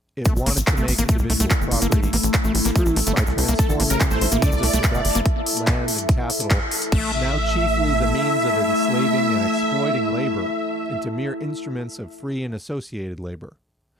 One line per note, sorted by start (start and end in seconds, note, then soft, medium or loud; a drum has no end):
0.25 0.34 A3 medium
0.25 5.30 A3 medium
0.25 5.30 E4 medium
0.25 6.91 E4 medium
0.25 kick loud
0.25 closed hi-hat medium
0.25 shaker medium
0.36 0.42 A1 medium
0.36 shaker soft
0.46 0.52 A1 medium
0.46 0.50 A#3 loud
0.46 open hi-hat loud
0.57 0.63 A1 medium
0.57 closed hi-hat medium
0.57 shaker medium
0.67 kick loud
0.67 clap loud
0.67 closed hi-hat medium
0.67 shaker medium
0.76 0.84 A1 medium
0.76 0.86 A3 medium
0.76 6.92 A4 medium
0.76 shaker soft
0.82 6.92 A5 medium
0.88 0.94 A1 loud
0.88 6.92 E5 medium
0.88 open hi-hat loud
0.98 1.04 A1 medium
0.98 1.04 A#3 medium
0.98 closed hi-hat medium
0.98 shaker medium
1.09 1.17 A3 medium
1.09 kick loud
1.09 closed hi-hat medium
1.09 shaker medium
1.18 1.25 C2 medium
1.18 shaker soft
1.30 1.36 C2 loud
1.30 1.33 A3 medium
1.30 open hi-hat loud
1.40 1.46 C2 medium
1.40 1.46 A3 medium
1.40 closed hi-hat medium
1.40 shaker medium
1.50 kick loud
1.50 clap loud
1.50 closed hi-hat medium
1.50 shaker medium
1.61 1.67 G1 medium
1.61 shaker soft
1.71 1.77 G1 medium
1.71 open hi-hat loud
1.82 1.88 G1 medium
1.82 1.87 A#3 medium
1.82 closed hi-hat medium
1.82 shaker medium
1.92 2.00 A3 medium
1.92 kick loud
1.92 closed hi-hat medium
1.92 shaker medium
2.03 2.09 A1 medium
2.03 shaker soft
2.13 2.19 A1 loud
2.13 2.16 A#3 medium
2.13 open hi-hat loud
2.23 2.29 A1 medium
2.23 closed hi-hat medium
2.23 shaker medium
2.34 kick loud
2.34 clap loud
2.34 closed hi-hat medium
2.34 shaker medium
2.44 2.50 A1 medium
2.44 2.52 A3 medium
2.44 shaker soft
2.55 2.61 A1 medium
2.55 open hi-hat loud
2.65 2.71 A1 medium
2.65 2.71 A#3 medium
2.65 closed hi-hat medium
2.65 shaker medium
2.76 2.84 A3 medium
2.76 kick loud
2.76 closed hi-hat medium
2.76 shaker medium
2.86 2.92 A1 medium
2.86 shaker soft
2.96 3.02 A1 loud
2.96 3.00 A3 medium
2.96 open hi-hat loud
3.06 3.13 G1 medium
3.06 3.12 A3 medium
3.06 closed hi-hat medium
3.06 shaker medium
3.17 kick loud
3.17 clap loud
3.17 closed hi-hat medium
3.17 shaker medium
3.27 3.34 C2 medium
3.27 shaker soft
3.38 3.44 C2 loud
3.38 open hi-hat loud
3.48 3.55 C2 medium
3.48 3.54 A#3 medium
3.48 closed hi-hat medium
3.48 shaker medium
3.59 3.67 A3 medium
3.59 3.73 A4 loud
3.59 kick loud
3.59 closed hi-hat medium
3.59 shaker medium
3.69 3.75 A1 medium
3.69 shaker soft
3.80 3.86 A1 loud
3.80 3.83 A#3 medium
3.80 open hi-hat loud
3.90 3.96 A1 medium
3.90 3.99 A#4 medium
3.90 closed hi-hat medium
3.90 shaker medium
4.00 kick loud
4.00 clap loud
4.00 closed hi-hat medium
4.00 shaker medium
4.11 4.17 A1 medium
4.11 4.19 A3 medium
4.11 4.25 C5 loud
4.11 shaker soft
4.21 4.27 A1 loud
4.21 open hi-hat loud
4.32 4.38 A1 medium
4.32 4.37 A#3 medium
4.32 closed hi-hat medium
4.32 shaker medium
4.42 4.50 A3 medium
4.42 5.17 D5 loud
4.42 kick loud
4.42 closed hi-hat medium
4.42 shaker medium
4.52 4.59 C2 medium
4.52 shaker soft
4.63 4.69 C2 loud
4.63 4.66 A3 medium
4.63 open hi-hat loud
4.73 4.80 C2 medium
4.73 4.79 A3 medium
4.73 closed hi-hat medium
4.73 shaker medium
4.84 kick loud
4.84 clap loud
4.84 closed hi-hat medium
4.84 shaker medium
4.94 5.00 G1 medium
4.94 shaker soft
5.05 5.11 G1 medium
5.05 open hi-hat loud
5.15 5.21 G1 medium
5.15 5.21 A#3 medium
5.15 closed hi-hat medium
5.15 shaker medium
5.26 kick loud
5.26 closed hi-hat medium
5.46 open hi-hat loud
5.57 closed hi-hat medium
5.67 kick loud
5.67 clap loud
5.67 closed hi-hat medium
5.88 open hi-hat loud
5.98 closed hi-hat medium
6.09 kick loud
6.09 closed hi-hat medium
6.30 open hi-hat loud
6.40 closed hi-hat medium
6.51 kick loud
6.51 clap loud
6.51 closed hi-hat medium
6.71 open hi-hat loud
6.82 closed hi-hat medium
6.92 8.13 A1 medium
6.92 11.06 A3 medium
6.92 7.12 A3 medium
6.92 11.06 E4 medium
6.92 11.02 E4 medium
6.92 11.02 E5 loud
6.92 kick loud
6.92 crash medium
6.98 11.02 A4 medium
7.05 11.02 E5 medium
7.11 11.02 A5 medium